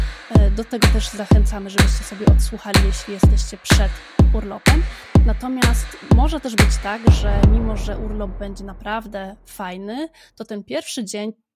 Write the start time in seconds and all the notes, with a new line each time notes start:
0.35 kick
0.83 kick, clap
1.31 kick
1.79 kick, clap
2.27 kick
2.75 kick, clap
3.23 kick
3.71 kick, clap
4.19 kick
4.67 kick, clap
5.15 kick
5.63 kick, clap
6.11 kick
6.59 kick, clap
7.07 kick, impact
7.43 kick